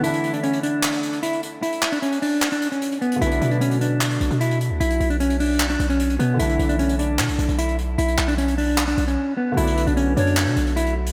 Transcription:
<<
  \new Staff \with { instrumentName = "Pan flute" } { \time 4/4 \key b \minor \tempo 4 = 151 r1 | r1 | r1 | r1 |
r1 | r1 | r4. cis''8 r2 | }
  \new Staff \with { instrumentName = "Clean electric guitar" } { \time 4/4 \key b \minor e'8. d'16 cis'8 d'4. e'8 r8 | e'8. d'16 cis'8 d'8. d'8 cis'8. b8 | e'8. d'16 cis'8 d'4. e'8 r8 | e'8. d'16 cis'8 d'8. d'8 cis'8. b8 |
e'8. d'16 cis'8 d'4. e'8 r8 | e'8. d'16 cis'8 d'8. d'8 cis'8. b8 | e'8. d'16 cis'8 d'4. e'8 r8 | }
  \new Staff \with { instrumentName = "Felt piano" } { \time 4/4 \key b \minor <d e a d' e'>1~ | <d e a d' e'>1 | <d fis a b d'>1~ | <d fis a b d'>1 |
<d e a d' e'>1~ | <d e a d' e'>1 | <d fis a b d'>1 | }
  \new Staff \with { instrumentName = "808-style bass" } { \clef bass \time 4/4 \key b \minor r1 | r1 | b,,8 b,2 b,,16 b,4 d,16 | b,,8 b,,2 b,,4 b,8 |
b,,8 b,,4. b,16 b,,16 b,,16 b,,4~ b,,16 | b,,8 b,,2 b,,8 r4 | b,,8. b,,8. fis,8. b,16 b,,4. | }
  \new DrumStaff \with { instrumentName = "Drums" } \drummode { \time 4/4 hh16 hh16 hh16 hh16 hh16 hh16 hh8 <hc hh>16 hh16 hh16 hh16 hh16 hh16 hh8 | hh16 hh16 <hc hh>16 hh16 hh16 hh16 hho8 <hc hh>16 hh16 hh16 hh16 hh16 hh16 hh16 hh16 | hh16 hh16 hh16 hh16 hh16 hh16 hh8 <hc hh>16 hh16 hh16 hh16 hh16 hh16 hh8 | hh16 hh16 hh16 hh16 hh16 hh16 hho8 <hc hh>16 hh16 hh16 hh16 hh16 hh16 hh8 |
hh16 hh16 hh16 hh16 hh16 hh16 hh8 <hc hh>16 hh16 hh16 hh16 hh16 hh16 hh8 | hh16 hh16 <hc hh>16 hh16 hh16 hh16 hho8 <hc hh>16 hh16 hh16 hh16 r4 | hh16 hh16 hh16 hh16 hh8 hh16 hh16 <hc hh>16 hh16 hh16 hh16 hh16 hh8 hh16 | }
>>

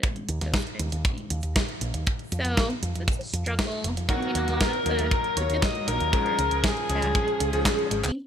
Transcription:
<<
  \new Staff \with { instrumentName = "Lead electric guitar" } { \time 4/4 \key ees \minor \tempo 4 = 118 r1 | r1 | ges'4 bes'4 bes'8 des''8 ees''8 bes'8 | bes'4 aes'2~ aes'8 r8 | }
  \new Staff \with { instrumentName = "Electric grand piano" } { \time 4/4 \key ees \minor r1 | r1 | <ges bes ees' bes'>4. <ges bes ees' bes'>2 <ges bes ees' bes'>8 | <f aes des' aes'>4. <f aes des' aes'>4~ <f aes des' aes'>16 <f aes des' aes'>4~ <f aes des' aes'>16 | }
  \new Staff \with { instrumentName = "Picked electric bass" } { \clef bass \time 4/4 \key ees \minor r8 ees,16 ees,16 r8 ees,16 ees,16 r8 ees,16 ees,16 r8 bes,,16 ees,16 | r8 f,16 f,16 r8 f,16 f,16 r8 f,16 f,16 r8 f,,16 f,16 | r8 ees,16 ees,16 r8 ees,16 ees,16 r8 ees,16 ees,16 r8 bes,,16 ees,16 | r8 des,16 des,16 r8 des,16 des,16 r8 des,16 des,16 r8 aes,,16 des,16 | }
  \new DrumStaff \with { instrumentName = "Drums" } \drummode { \time 4/4 <hh bd>16 hh16 hh16 <hh sn>16 <hh bd sn>16 hh16 hh16 hh16 <hh bd>16 hh16 hh16 hh16 <hh bd sn>16 hh16 hh16 hh16 | <hh bd>16 hh16 hh16 hh16 <hh bd sn>16 hh16 hh16 hh16 <hh bd>16 hh16 hh16 hh16 <hh bd sn>16 hh16 hh16 hh16 | <hh bd>16 hh16 hh16 <hh sn>16 <hh bd sn>16 hh16 hh16 hh16 <hh bd>16 hh16 hh16 hh16 <hh bd sn>16 hh16 hh16 hh16 | <hh bd>16 hh16 hh16 hh16 <hh bd sn>16 hh16 hh16 hh16 <hh bd>16 hh16 hh16 hh16 <hc hh bd sn>16 hh16 hh16 <hc hh>16 | }
>>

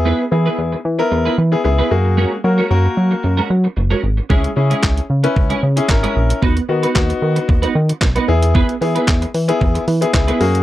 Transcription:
<<
  \new Staff \with { instrumentName = "Clean electric guitar" } { \time 4/4 \key e \lydian \tempo 4 = 113 <b e' gis' b'>16 r8 <b e' gis' b'>16 r4 r16 <b e' gis' b'>16 r8. <b e' gis' b'>16 r8 | <gis cis' fis' ais'>16 r8 <gis cis' fis' ais'>16 r4 r16 <gis cis' fis' ais'>16 r8. <gis cis' fis' ais'>16 r8 | <gis cis' e' gis'>16 r8 <gis cis' e' gis'>16 r4 r16 <gis cis' e' gis'>16 r8. <gis cis' e' gis'>16 r8 | <b dis' fis' b'>16 r8 <b dis' fis' b'>16 r4 r16 <b dis' fis' b'>16 r8. <b dis' fis' b'>16 r8 |
<b e' gis' b'>16 r8 <b e' gis' b'>16 r2 r16 <b e' gis' b'>16 r8 | }
  \new Staff \with { instrumentName = "Grand piano" } { \time 4/4 \key e \lydian <b e' gis'>16 r16 <b e' gis'>8. r8 <b e' ais'>8. r16 <b e' gis'>16 <b e' gis'>8 <ais fis' gis'>8~ | <ais fis' gis'>16 r16 <ais fis' ais'>16 r16 <ais fis' ais'>4~ <ais fis' ais'>16 r4. r16 | <cis' e' gis'>16 r16 <cis' e' gis'>8. r8 <cis' e' b'>8. r16 <cis' e' gis'>16 <cis' e' ais'>4 | r8 <b dis' fis'>16 r16 <b dis' fis'>4~ <b dis' fis'>16 r4 r16 <b e' gis'>8~ |
<b e' gis'>16 r16 <b e' gis'>8. r8 <b e' gis'>8. r16 <b e' gis'>16 <b e' gis'>8 <ais fis' gis'>8 | }
  \new Staff \with { instrumentName = "Analog synth bass" } { \clef bass \time 4/4 \key e \lydian e,8 e8 e,8 e8 e,8 e8 cis,8 fis,8~ | fis,8 fis8 fis,8 fis8 fis,8 fis8 fis,,8 gis,,8 | cis,8 cis8 cis,8 cis8 cis,8 cis8 gis,,8 ais,,8 | dis,8 dis8 dis,8 dis8 dis,8 dis8 b,,8 e,8~ |
e,8 e8 e,8 e8 e,8 e8 cis,8 fis,8 | }
  \new DrumStaff \with { instrumentName = "Drums" } \drummode { \time 4/4 r4 r4 r4 r4 | r4 r4 r4 r4 | bd16 hh8 hh16 <hc bd sn>16 hh8 hh16 bd16 hh8 hh16 <hc bd sn>16 hh8 hh16 | bd16 hh8 hh16 <hc bd sn>16 hh8 hh16 bd16 hh8 hh16 <hc bd sn>16 hh8 hh16 |
bd16 hh16 hho16 hh16 <hc bd sn>16 hh16 hho16 hh16 bd16 hh16 hho16 hh16 <hc bd sn>16 hh16 hho16 hh16 | }
>>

